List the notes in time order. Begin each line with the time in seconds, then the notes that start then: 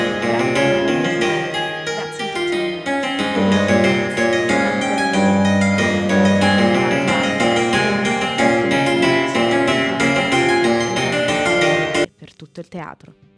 Already playing: G#4 D#5
0.22 A#2
0.39 C3
0.55 C#3 F4 C#5
0.88 D#3
1.05 F3
1.21 D#3 G4 D#5
1.54 G#4
1.87 A#4
2.19 G4
2.36 F4
2.52 D#4
2.86 C#4
3.03 C4
3.19 G#2 D#4
3.35 G2
3.52 G#2 D#5
3.69 A#2 C#5
3.84 C3 C5
4.17 A#2 C#5
4.33 D#5
4.49 G#2 C#4 F5
4.81 G5
4.98 G#5
5.14 G2 G5
5.45 D#5
5.61 F5
5.78 F2 A#3 D#5
6.09 G2 C#5
6.25 D#5
6.41 G#2 C4 G#5
6.58 A#2
6.75 C3
6.91 C#3
7.08 G#2 C4 F5
7.23 D#5
7.40 A#2 C4 F5
7.56 A#3 G5
7.73 C3 G#3 G#5
8.05 A#3 G5
8.21 C4
8.38 A#2 C#4 F5
8.71 C#3 D#4
8.86 F4
9.02 C3 E4 E5
9.35 A#2 C4
9.51 C#4
9.68 C3 C4 E5
10.00 C#3 A#3 F5
10.16 C4
10.32 C3 F4 G5
10.49 G#5
10.64 A#2 A#5
10.80 C6
10.96 C3 D#4 C6
11.12 D4
11.28 D3 D#4 G5
11.46 F4 F5
11.61 D#3 G4 D#5
11.95 D3 F4 F5